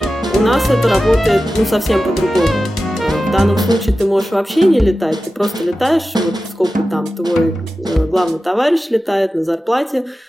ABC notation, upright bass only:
X:1
M:4/4
L:1/8
Q:"Swing" 1/4=197
K:Abmix
V:1 name="Upright bass" clef=bass
D,,2 C,,2 B,,,2 A,,,2 | E,,2 C,, z D,, z E,,2 | A,,2 F,,2 E,,2 G,,2 | z8 |
z8 | z8 | z8 |]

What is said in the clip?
У нас это работает, ну, совсем по-другому. Э, в данном случае ты можешь вообще не летать, ты просто летаешь, вот сколько там твой э, главный товарищ летает на зарплате,